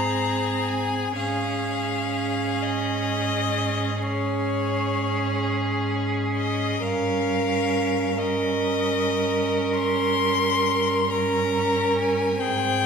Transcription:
Already playing: G#2 C4 G#4 A#5
0.69 G#5
1.17 G#2 C#4 G#4 F5
2.62 D#5
4.02 C#4 G#4 C#5
6.37 D#5
6.82 G2 C#4 A#4 F5
8.18 C#4 A#4 D#5
9.74 C6
11.10 C#4 A#4 A#5
11.98 G#5
12.40 G#2 C4 G#4 G5

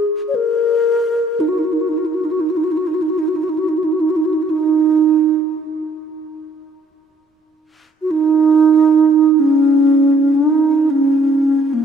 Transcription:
0.28 C#5
0.35 A#4
1.40 D#4
1.48 F#4
1.59 D#4
1.64 F#4
1.73 D#4
1.81 F#4
1.89 D#4
1.98 F#4
2.06 D#4
2.15 F#4
2.25 D#4
2.31 F#4
2.41 D#4
2.50 F#4
2.57 D#4
2.64 F#4
2.72 D#4
2.77 F#4
2.87 D#4
2.94 F#4
3.02 D#4
3.10 F#4
3.19 D#4
3.28 F#4
3.36 D#4
3.43 F#4
3.49 D#4
3.59 F#4
3.69 D#4
3.78 F#4
3.84 D#4
3.93 F#4
4.01 D#4
4.10 F#4
4.17 D#4
4.25 F#4
4.34 D#4
4.42 F#4
4.50 D#4
8.02 F#4
8.11 D#4
9.39 C#4
10.34 D#4
10.90 C#4
11.74 A#3

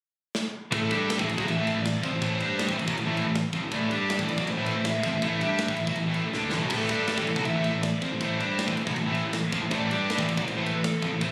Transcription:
0.35 snare
0.71 A1 A2 E3 A3 E4 A4, kick, ride
0.89 G2 G3 D4 G4, kick, ride
1.10 snare, ride
1.19 A1 A2 E3, kick
1.27 A1 A2 E3 G#4, ride
1.37 B1 B2 F#3, kick
1.47 A1 A2 E3 E5, ride
1.56 A1 A2 E3 A3
1.67 ride
1.75 A1 A2 E3
1.83 D5, snare, ride
2.02 F2 F3 C4 C5, kick, ride
2.11 A1 A2 E3
2.20 A1 A2 E3 A3, kick, ride
2.39 G2 G3 D4 G4, ride
2.59 snare, ride
2.68 A1 A2 E3, kick
2.77 A1 A2 E3, ride
2.86 B1 B2 F#3, kick
2.95 A1 A2 E3, ride
3.04 A1 A2 E3 A3
3.17 ride
3.25 A1 A2 E3
3.35 snare, ride
3.53 F2 F3 C4, kick, ride
3.63 A1 A2 E3
3.71 A1 A2 E3 A3 D5, kick, ride
3.90 G2 G3 D4 G4, ride
4.10 snare, ride
4.18 A1 A2 E3, kick
4.28 A1 A2 E3, ride
4.38 B1 B2 F#3, kick
4.47 A1 A2 E3 C5, ride
4.56 A1 A2 E3 A3
4.66 ride
4.75 A1 A2 E3
4.85 E5, snare, ride
5.03 F2 F3 C4, kick, ride
5.13 A1 A2 E3
5.22 A1 A2 E3 A3 E5, kick, ride
5.41 G2 G3 D4 G4, ride
5.58 snare, ride
5.68 A1 A2 E3, kick
5.77 A1 A2 E3, ride
5.87 B1 B2 F#3, kick
5.96 A1 A2 E3, ride
6.06 A1 A2 E3 A3
6.14 ride
6.25 A1 A2 E3
6.33 D2 D3 A3 D4, snare
6.52 A1 A2 E3, snare
6.63 B1 B2 F#3
6.70 A1 A2 E3 A3 A4, kick, ride, crash
6.89 G2 G3 D4 G4, kick, ride
7.07 snare, ride
7.18 A1 A2 E3, kick
7.27 A1 A2 E3, ride
7.36 B1 B2 F#3, kick
7.45 A1 A2 E3 E5, ride
7.54 A1 A2 E3 A3
7.64 ride
7.74 A1 A2 E3
7.83 D5, snare, ride
8.01 F2 F3 C4 C5, kick, ride
8.11 A1 A2 E3
8.20 A1 A2 E3 A3, kick, ride
8.38 G2 G3 D4 G4, ride
8.59 snare, ride
8.67 A1 A2 E3, kick
8.77 A1 A2 E3, ride
8.87 B1 B2 F#3, kick
8.96 A1 A2 E3, ride
9.06 A1 A2 E3 A3
9.15 ride
9.25 A1 A2 E3
9.33 snare, ride
9.52 F2 F3 C4, kick, ride
9.63 A1 A2 E3
9.71 A1 A2 E3 A3 D5, kick, ride
9.89 G2 G3 D4 G4, ride
10.10 snare, ride
10.18 A1 A2 E3, kick
10.28 A1 A2 E3, ride
10.37 B1 B2 F#3, kick
10.46 A1 A2 E3 C5, ride
10.55 A1 A2 E3 A3
10.65 B4, ride
10.75 A1 A2 E3
10.84 A4, snare, ride
11.02 F2 F3 C4, kick, ride
11.12 A1 A2 E3
11.21 A1 A2 E3 A3 C5, kick, ride

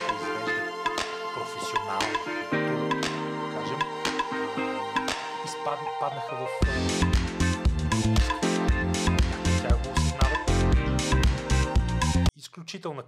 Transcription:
Already playing: F3 A3 C4 D#4 G4 A4 F5 C6 F6
0.09 high woodblock
0.21 D#4 F4 G4
0.47 D#4 F4 A4
0.85 D#4 F4 A4, high woodblock
0.99 clap
1.11 muted clean electric guitar stroke
1.24 muted clean electric guitar stroke
1.37 muted clean electric guitar stroke
1.62 muted clean electric guitar stroke
1.75 A5, muted clean electric guitar stroke, high woodblock
2.00 D#4 F4 A4 F5, clap
2.15 high woodblock
2.26 D#4 F4 A4 D5
2.51 D#3 A#3 C4 D#4 G4 A#4 D5 G5 A#5
2.90 C4 D#4 G4, high woodblock
3.04 clap
3.15 muted clean electric guitar stroke
3.28 muted clean electric guitar stroke
3.41 muted clean electric guitar stroke
3.66 muted clean electric guitar stroke
3.79 muted clean electric guitar stroke, high woodblock
4.05 C4 D#4 A#4, clap
4.19 high woodblock
4.31 C4 D#4 A#4
4.57 C4 D#4 C5
4.95 C4 D#4 A#4, high woodblock
5.09 clap
5.21 muted clean electric guitar stroke
5.34 muted clean electric guitar stroke
5.47 muted clean electric guitar stroke
5.86 G5
6.12 F5
6.29 D#5
6.46 C5
6.62 F2 F3 A3 C4 D#4 F4 G4 A4 C5 F5 A5, kick, closed hi-hat, crash
6.75 F2
6.88 muted clean electric guitar stroke, open hi-hat
7.01 F2 D#4 F4 A4 C5, closed hi-hat, high woodblock
7.13 F2, kick, clap, closed hi-hat
7.27 muted clean electric guitar stroke, closed hi-hat
7.39 F2 D#4 F4 A4 C5, open hi-hat
7.53 closed hi-hat
7.65 D#2, muted clean electric guitar stroke, kick, closed hi-hat
7.79 closed hi-hat
7.91 A2, open hi-hat, high woodblock
8.04 A2, closed hi-hat
8.16 D#4 F4 A4 C5, kick, clap, closed hi-hat
8.30 high woodblock
8.42 F3 A3 C4 D#4 G4, open hi-hat
8.55 muted clean electric guitar stroke, closed hi-hat
8.67 F2 D#4 F4 A4 C5, kick, closed hi-hat
8.81 F2
8.94 muted clean electric guitar stroke, open hi-hat
9.06 F2 D#4 F4 A4 D#5, closed hi-hat, high woodblock
9.19 F2, kick, clap, closed hi-hat
9.32 muted clean electric guitar stroke, closed hi-hat
9.44 F2 D#4 F4 A4 C5, open hi-hat
9.58 closed hi-hat
9.70 muted clean electric guitar stroke, kick, closed hi-hat
9.84 closed hi-hat
9.96 D#2, open hi-hat, high woodblock
10.10 closed hi-hat
10.21 D#4 F4 A4 D#5 A5, kick, clap, closed hi-hat
10.35 high woodblock
10.47 F1 F3 A3 C4 D#4 G4 F5, open hi-hat
10.60 muted clean electric guitar stroke, closed hi-hat
10.72 C2 D#3 C4 D#4 G4 A#4 C5 D5 G5 A#5, kick, closed hi-hat
10.86 C2
10.98 muted clean electric guitar stroke, open hi-hat
11.11 C2 D#4 G4 A#4 C5, high woodblock
11.24 C2, kick, clap, closed hi-hat
11.36 muted clean electric guitar stroke, closed hi-hat
11.50 C2 D#4 G4 A#4 C5, open hi-hat
11.63 closed hi-hat
11.76 A#1, muted clean electric guitar stroke, kick, closed hi-hat
11.89 closed hi-hat
12.02 D#2, open hi-hat, high woodblock
12.14 F2, closed hi-hat

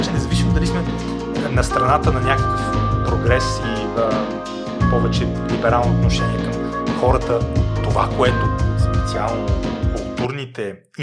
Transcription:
Already playing: A#1 A#3 C#4 F4 G#4 A#4 F5 A#5 C#6
0.16 low conga, maracas
0.31 A#1, ride, maracas
0.50 kick, maracas
0.65 A#4, ride, maracas
0.85 snare, maracas
0.98 A#3 C#4 F4, ride, maracas
1.03 G#3
1.19 A#4, ride, maracas
1.34 snare, ride, maracas
1.55 kick
1.68 G4, ride, maracas
1.88 ride, low conga, maracas
2.02 G#1 G#3 C4 D#4 F4 C5 D#5 D#6, kick, ride, maracas
2.22 G4, ride, maracas
2.37 ride, low conga, maracas
2.57 G#3 C4 D#4 F4, snare, maracas
2.72 G#1 A#4, snare, ride, maracas
2.91 low conga, maracas
3.07 G#1, kick, ride, maracas
3.26 C5, kick, maracas
3.41 ride, maracas
3.61 G#4, snare, maracas
3.75 G#3 C4 D#4 F4, ride, maracas
3.97 snare, maracas
4.11 snare, ride, maracas
4.31 ride
4.46 open hi-hat, maracas
4.66 snare, maracas
4.80 A#1 A#3 C#4 F4 G#4 A#4 C#5 C#6, kick, ride, maracas
5.15 ride, low conga, maracas
5.35 A#3 C#4 F4 G#4, maracas
5.49 snare, ride, maracas
5.69 low conga, maracas
5.83 A#1, ride, maracas
6.02 kick, maracas
6.18 C#5, ride, maracas
6.38 snare, maracas
6.52 A#3 C#4 F4 G#4, maracas
6.72 C#5, maracas
6.87 snare, ride, maracas
7.06 kick
7.21 A#4, ride, maracas
7.41 ride, low conga, maracas
7.56 G#1 G#3 C4 D#4 F4 C5 F5 D#6, kick, ride, maracas
7.76 A#4, ride, maracas
7.90 ride, low conga, maracas
8.10 G#3 C4 D#4 F4, snare, maracas
8.25 G#1 C5, snare, ride, maracas
8.44 low conga, maracas
8.59 G#1, kick, ride, maracas
8.79 D#5, kick, maracas
8.93 kick, ride, maracas
9.13 F5, maracas
9.28 G#3 C4 D#4 F4, ride, maracas
9.47 kick, ride, maracas
9.63 snare, ride, maracas
9.83 kick, maracas
9.97 ride, maracas
10.17 snare, ride, maracas

